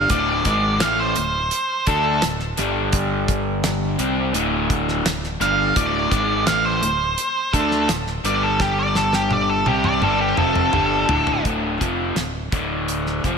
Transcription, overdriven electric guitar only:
0.09 0.44 D2 medium
0.09 0.44 A2 loud
0.09 0.45 D3 medium
0.45 0.80 G#2 medium
0.45 0.80 D#3 medium
0.45 0.81 G#3 medium
0.80 1.15 A2 medium
0.80 1.15 E3 medium
0.80 1.16 A3 loud
1.16 1.45 D2 medium
1.16 1.45 A2 medium
1.87 2.21 D3 medium
1.87 2.22 A3 medium
1.87 2.22 D4 medium
2.22 2.51 D2 medium
2.22 2.51 A2 medium
2.57 3.98 G2 medium
2.57 3.98 D3 medium
2.57 3.98 G3 medium
3.99 4.33 C3 medium
3.99 4.34 G3 medium
3.99 4.34 C4 medium
4.34 5.04 D2 medium
4.34 5.04 A2 medium
4.34 5.05 D3 loud
5.05 5.33 D2 medium
5.05 5.34 A2 medium
5.40 5.74 G2 medium
5.40 5.75 D3 medium
5.40 5.75 G3 medium
5.75 6.10 D2 medium
5.75 6.10 A2 loud
5.75 6.11 D3 medium
6.11 6.45 G#2 medium
6.11 6.46 D#3 loud
6.11 6.46 G#3 loud
6.46 6.81 A2 medium
6.46 6.81 E3 loud
6.46 6.82 A3 loud
6.83 7.11 D2 medium
6.83 7.11 A2 medium
7.54 7.88 D3 medium
7.54 7.88 A3 medium
7.54 7.88 D4 medium
7.88 8.17 D2 medium
7.88 8.17 A2 medium
8.24 9.65 G2 medium
8.24 9.66 D3 medium
8.24 9.66 G3 loud
9.66 10.01 C3 medium
9.66 10.01 G3 medium
9.66 10.01 C4 loud
10.02 10.36 G2 medium
10.02 10.37 D3 medium
10.02 10.37 G3 loud
10.37 10.72 F2 medium
10.37 10.72 C3 medium
10.37 10.72 F3 loud
10.73 11.08 G2 medium
10.73 11.08 D3 loud
10.73 11.08 G3 loud
11.08 11.43 D2 medium
11.08 11.44 A2 medium
11.08 11.44 D3 medium
11.44 11.79 D2 medium
11.44 11.79 A2 medium
11.44 11.80 D3 medium
11.80 12.15 F2 medium
11.80 12.15 C3 medium
11.80 12.16 F3 medium
12.16 12.45 D2 medium
12.16 12.45 A2 medium
12.52 13.23 D2 medium
12.52 13.23 A2 medium
12.52 13.23 D3 medium
13.24 13.38 F2 medium
13.24 13.38 C3 medium
13.24 13.38 F3 medium

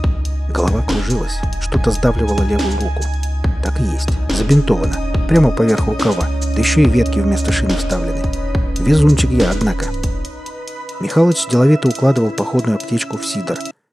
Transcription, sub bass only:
0.04 0.87 C#2 medium
0.89 2.15 E1 loud
2.16 3.43 C#2 loud
3.44 4.28 C#2 loud
4.29 5.55 E1 loud
6.21 6.83 C#2 loud
6.85 7.68 C#2 loud
7.69 8.96 E1 loud
8.97 9.38 C#2 loud
9.40 10.02 E1 loud
10.04 10.23 E1 medium

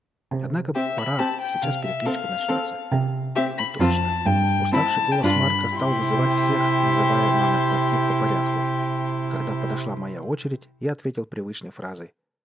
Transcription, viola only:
0.76 0.84 C4 soft
1.19 1.27 C4 soft
2.06 2.14 C4 soft
2.48 2.56 C4 soft
3.37 3.45 C4 soft
3.80 3.88 C4 soft
4.72 4.80 C4 soft
5.23 5.31 D4 soft
5.76 9.71 E4 medium

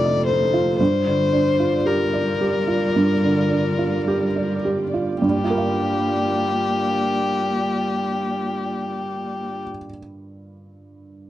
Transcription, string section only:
0.00 0.78 A3 medium
0.00 0.78 D#4 medium
0.00 0.75 F4 medium
0.76 5.23 G3 medium
0.76 5.18 F4 soft
0.76 5.22 D5 soft
5.24 9.63 A#3 soft
5.24 9.63 F4 soft
5.24 9.64 D5 soft

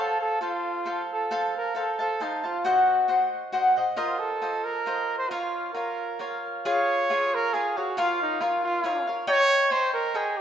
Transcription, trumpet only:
0.00 0.19 A4 medium
0.21 0.40 A4 medium
0.42 1.06 F4 medium
1.12 1.53 A4 medium
1.57 1.75 A#4 medium
1.77 1.98 A4 medium
2.01 2.24 A4 medium
2.22 2.46 D#4 medium
2.44 2.66 F4 medium
2.64 3.53 F#4 medium
3.96 4.21 F4 medium
4.19 4.66 A4 medium
4.64 5.17 A#4 loud
5.18 5.31 C5 medium
5.30 5.73 F4 medium
5.74 6.39 A#4 medium
6.67 7.36 C#5 loud
7.35 7.55 A#4 loud
7.53 7.79 G#4 medium
7.77 8.01 F#4 medium
8.00 8.22 F4 medium
8.22 8.43 D#4 medium
8.41 8.63 F4 medium
8.63 9.04 F4 medium
9.29 9.73 C#5 loud
9.71 9.93 C5 loud
9.94 10.17 A#4 medium
10.16 10.38 G#4 medium
10.37 10.41 G4 medium

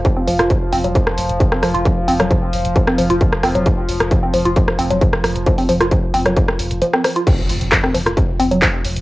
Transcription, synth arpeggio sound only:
0.05 0.09 F3 loud
0.17 0.25 C4 medium
0.28 0.31 F3 medium
0.39 0.43 F4 medium
0.50 0.59 F3 medium
0.73 0.79 C4 loud
0.84 0.90 F#3 medium
0.95 0.99 F3 medium
1.40 1.44 F3 loud
1.52 1.60 C4 medium
1.63 1.67 F3 medium
1.75 1.78 F4 medium
1.85 1.94 F3 medium
2.08 2.14 C4 loud
2.20 2.25 F#3 medium
2.31 2.34 F3 medium
2.76 2.79 F3 loud
2.87 2.96 C4 medium
2.98 3.02 F3 medium
3.10 3.13 F4 medium
3.21 3.30 F3 medium
3.43 3.49 C4 loud
3.55 3.61 F#3 medium
3.66 3.69 F3 medium
4.11 4.15 F3 loud
4.23 4.31 C4 medium
4.34 4.37 F3 medium
4.45 4.49 F4 medium
4.56 4.65 F3 medium
4.79 4.85 C4 loud
4.90 4.96 F#3 medium
5.01 5.05 F3 medium
5.46 5.50 F3 loud
5.58 5.66 C4 medium
5.69 5.72 F3 medium
5.81 5.84 F4 medium
5.91 6.00 F3 medium
6.14 6.20 C4 loud
6.26 6.31 F#3 medium
6.37 6.40 F3 medium
6.82 6.85 F3 loud
6.93 7.02 C4 medium
7.04 7.08 F3 medium
7.16 7.19 F4 medium
7.27 7.30 F3 medium
7.72 7.75 F3 loud
7.84 7.92 C4 medium
7.95 7.98 F3 medium
8.06 8.10 F4 medium
8.17 8.26 F3 medium
8.40 8.46 C4 loud
8.51 8.57 F#3 medium
8.62 8.66 F3 medium

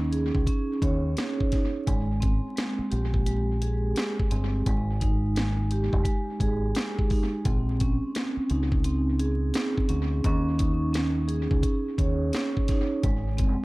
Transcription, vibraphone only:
0.00 0.47 C#4 medium
0.00 0.82 D#4 medium
0.12 1.52 G#4 medium
0.47 1.15 C#4 medium
0.83 1.87 C#5 medium
1.17 1.87 C#4 medium
1.54 1.88 D#4 medium
1.87 2.55 G#3 medium
2.20 3.61 C4 medium
2.56 3.25 G#3 medium
2.91 4.31 G4 medium
3.27 3.97 G#3 medium
3.62 4.67 G#4 medium
3.98 4.66 G#3 medium
4.31 4.66 C4 medium
4.68 5.34 G#3 medium
5.00 6.40 D#4 medium
5.36 6.02 G#3 medium
5.71 7.11 G4 medium
6.04 6.75 G#3 medium
6.41 7.45 G#4 medium
6.77 7.46 G#3 medium
7.12 7.46 D#4 medium
7.45 8.14 C4 medium
7.80 9.20 C#4 medium
8.15 8.83 C4 medium
8.51 9.90 D#4 medium
8.85 9.53 C4 medium
9.19 10.24 G#4 medium
9.54 10.24 C4 medium
9.89 10.24 C#4 medium
10.27 10.92 C#4 medium
10.59 11.98 D#4 medium
10.93 11.61 C#4 medium
11.28 12.68 G#4 medium
11.63 12.32 C#4 medium
11.99 13.04 C#5 medium
12.33 13.03 C#4 medium
12.70 13.04 D#4 medium
13.03 13.64 G#3 medium
13.37 13.64 C4 medium

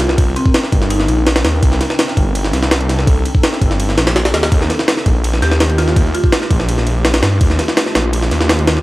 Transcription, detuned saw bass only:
0.00 0.17 C2 loud
0.18 0.34 C2 loud
0.72 1.07 G1 medium
1.08 1.44 A#1 medium
1.45 1.61 D#2 medium
1.63 1.79 C2 loud
2.17 2.52 G1 medium
2.53 3.06 C2 loud
3.07 3.24 C2 loud
3.61 3.96 G1 medium
3.98 4.33 A#1 loud
4.34 4.50 D#2 medium
4.52 4.68 D#2 loud
5.06 5.41 A#1 medium
5.42 5.95 D#2 loud
5.96 6.13 D#2 loud
6.50 6.85 A#1 medium
6.87 7.22 A#1 medium
7.23 7.39 G2 medium
7.41 7.57 D#2 loud
7.95 8.30 A#1 medium
8.31 8.82 D#2 loud

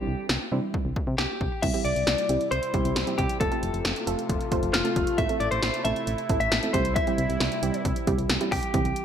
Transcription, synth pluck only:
0.00 0.44 G3 medium
0.00 0.43 C4 medium
0.00 0.43 D4 medium
0.00 0.43 E4 medium
0.52 1.27 G3 medium
0.52 1.27 C4 medium
0.52 1.27 D4 medium
0.52 1.27 E4 loud
1.63 1.72 G3 medium
1.63 1.72 C4 medium
1.63 1.72 E4 medium
1.63 1.72 G4 medium
1.74 2.21 G3 medium
1.74 2.21 C4 medium
1.74 2.21 E4 medium
1.74 2.21 G4 medium
2.29 2.67 G3 medium
2.29 2.67 C4 medium
2.29 2.67 E4 medium
2.29 2.67 G4 medium
2.74 3.02 G3 medium
2.74 3.02 C4 medium
2.74 3.02 E4 medium
2.74 3.02 G4 medium
3.07 3.36 G3 medium
3.07 3.36 C4 medium
3.07 3.36 E4 medium
3.07 3.36 G4 medium
3.41 3.50 A3 medium
3.41 3.50 C4 medium
3.41 3.50 F4 medium
3.41 3.50 A4 medium
3.52 3.99 A3 medium
3.52 3.99 C4 medium
3.52 3.99 F4 medium
3.52 3.99 A4 medium
4.07 4.45 A3 medium
4.07 4.45 C4 medium
4.07 4.45 F4 medium
4.07 4.45 A4 loud
4.51 4.80 A3 medium
4.51 4.80 C4 medium
4.51 4.80 F4 medium
4.51 4.80 C5 loud
4.85 5.13 A3 medium
4.85 5.13 C4 medium
4.85 5.13 F4 medium
4.85 5.13 A4 medium
5.18 5.28 A3 medium
5.18 5.28 C4 medium
5.18 5.28 E4 medium
5.18 5.28 A4 medium
5.29 5.77 A3 medium
5.29 5.77 C4 medium
5.29 5.77 E4 medium
5.29 5.77 A4 medium
5.85 6.23 A3 medium
5.85 6.23 C4 medium
5.85 6.23 E4 medium
5.85 6.23 A4 medium
6.29 6.58 A3 medium
6.29 6.58 C4 medium
6.29 6.58 E4 medium
6.29 6.58 A4 medium
6.63 6.74 A3 medium
6.63 6.73 C4 medium
6.63 6.73 E4 medium
6.63 6.74 A4 medium
6.74 7.02 G3 medium
6.74 7.02 C4 medium
6.74 7.02 E4 medium
6.74 7.02 G4 medium
7.07 7.55 G3 medium
7.07 7.55 C4 medium
7.07 7.55 E4 medium
7.07 7.55 G4 medium
7.63 8.01 G3 medium
7.63 8.01 C4 medium
7.63 8.01 E4 medium
7.63 8.01 G4 loud
8.07 8.36 G3 medium
8.07 8.36 C4 medium
8.07 8.36 E4 medium
8.07 8.36 G4 loud
8.41 8.69 G3 medium
8.41 8.69 C4 medium
8.41 8.69 E4 medium
8.41 8.69 G4 loud
8.74 9.04 E3 medium
8.74 9.04 G3 medium
8.74 9.04 C4 medium
8.74 9.04 E4 medium
8.74 9.04 G4 medium

